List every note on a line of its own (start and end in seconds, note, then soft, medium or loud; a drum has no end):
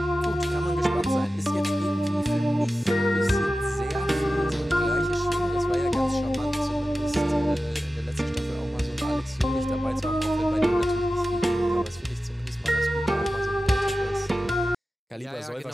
0.00 1.00 D2 medium
0.00 1.01 F4 medium
0.24 ride soft
0.43 hi-hat pedal soft
0.43 ride medium
0.84 1.02 G3 medium
0.84 1.02 A#3 medium
0.84 1.02 F4 medium
0.84 1.02 A4 medium
0.84 ride soft
1.04 2.22 G2 medium
1.04 1.25 C4 medium
1.04 kick soft
1.04 ride medium
1.46 2.64 D4 medium
1.46 ride soft
1.65 hi-hat pedal medium
1.65 ride medium
2.06 ride soft
2.26 2.83 A#2 medium
2.26 kick soft
2.26 ride soft
2.68 ride soft
2.86 3.43 G2 medium
2.86 3.48 G3 medium
2.86 3.49 A#3 medium
2.86 3.49 F4 medium
2.86 hi-hat pedal soft
2.86 ride medium
2.90 3.28 A#4 medium
3.29 3.92 G4 medium
3.29 kick medium
3.29 ride medium
3.48 4.66 C2 medium
3.90 ride soft
3.95 4.50 G4 medium
4.09 5.04 D#3 medium
4.09 5.04 A#3 medium
4.09 5.04 D4 medium
4.09 hi-hat pedal soft
4.09 ride medium
4.52 snare soft
4.52 ride soft
4.70 5.70 G1 medium
4.70 5.92 F4 loud
4.70 kick soft
4.70 ride soft
5.13 ride soft
5.32 hi-hat pedal soft
5.32 ride medium
5.73 5.91 F1 medium
5.73 ride soft
5.92 7.11 G1 medium
5.92 5.95 A#3 medium
5.92 6.37 C4 medium
5.92 kick soft
5.92 ride soft
6.34 7.54 D4 medium
6.34 ride soft
6.53 hi-hat pedal soft
6.53 ride medium
6.95 ride soft
7.14 8.33 D2 medium
7.14 7.53 G3 soft
7.14 7.54 A#3 soft
7.14 7.53 F4 soft
7.14 7.54 A4 soft
7.14 kick soft
7.14 ride medium
7.56 ride soft
7.75 hi-hat pedal soft
7.75 ride medium
8.17 8.95 A#3 medium
8.17 8.95 D4 medium
8.17 ride soft
8.37 9.55 C2 medium
8.37 kick soft
8.37 ride medium
8.79 kick soft
8.79 ride soft
8.98 9.20 D4 medium
8.98 hi-hat pedal medium
8.98 ride medium
9.41 9.99 C4 medium
9.41 kick medium
9.41 ride medium
9.59 10.77 G1 medium
10.02 10.66 D#4 medium
10.02 ride soft
10.21 hi-hat pedal soft
10.21 ride medium
10.62 10.80 G3 medium
10.62 10.80 A#3 medium
10.62 10.80 F4 medium
10.62 11.82 F4 loud
10.62 10.80 A4 medium
10.62 ride soft
10.82 11.39 G1 medium
10.82 kick soft
10.82 ride medium
11.24 ride soft
11.43 12.00 F1 medium
11.43 11.81 G3 medium
11.43 11.81 A#3 medium
11.43 11.81 F4 medium
11.43 11.81 A4 medium
11.43 hi-hat pedal medium
11.43 ride medium
11.86 ride soft
12.04 12.61 A#1 medium
12.04 kick soft
12.04 ride soft
12.47 ride soft
12.65 13.22 D2 medium
12.65 13.06 A#4 medium
12.65 hi-hat pedal soft
12.65 ride medium
13.08 13.25 G3 medium
13.08 13.25 A#3 medium
13.08 13.25 F4 medium
13.08 13.68 G4 medium
13.08 13.25 A4 medium
13.08 ride soft
13.26 14.45 G1 medium
13.26 kick soft
13.26 ride medium
13.69 14.26 G4 medium
13.69 kick medium
13.69 ride medium
13.87 hi-hat pedal medium
14.29 14.47 G3 medium
14.29 14.47 A#3 medium
14.29 14.48 F4 medium
14.29 14.48 A4 medium
14.29 ride soft
14.48 14.75 A#1 medium
14.48 14.75 F4 loud
14.48 kick soft
14.48 ride soft